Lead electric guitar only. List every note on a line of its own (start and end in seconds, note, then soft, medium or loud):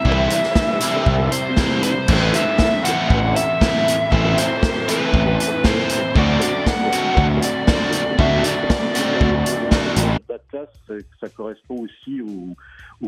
0.00 1.53 E5 medium
1.32 1.82 C5 medium
1.84 2.23 C5 medium
2.23 2.36 B4 medium
2.35 2.84 E5 medium
2.85 3.08 F#5 medium
3.09 3.36 F#5 medium
3.36 4.11 E5 medium
4.12 4.36 E5 medium
4.38 4.90 C5 medium
4.90 5.66 B4 medium
5.66 6.13 C5 medium
6.18 6.70 D5 medium
6.68 7.18 F#5 medium
7.19 7.26 F#5 medium
7.44 8.19 D5 medium
8.20 8.43 E5 medium
8.46 9.94 D5 medium